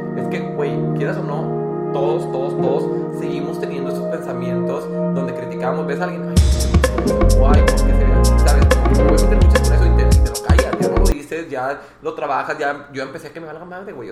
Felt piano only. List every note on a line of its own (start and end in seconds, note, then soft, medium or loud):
0.00 2.58 F#3 medium
0.00 2.59 C#4 medium
0.00 2.60 D#4 medium
0.00 2.61 F4 medium
0.00 2.62 G#4 medium
2.59 6.33 F3 medium
2.63 6.35 D#4 medium
2.63 6.37 A#4 medium
7.06 7.48 G#3 medium
7.06 7.52 C#4 medium
7.10 7.53 C5 medium
7.50 8.89 G#3 loud
7.50 8.92 C#4 medium
7.58 8.94 C5 loud
8.91 10.09 G#3 loud
8.95 10.11 C#4 medium
8.99 10.13 C5 loud
10.80 11.12 F#3 medium
10.80 11.12 C#4 medium
10.84 11.12 A#4 medium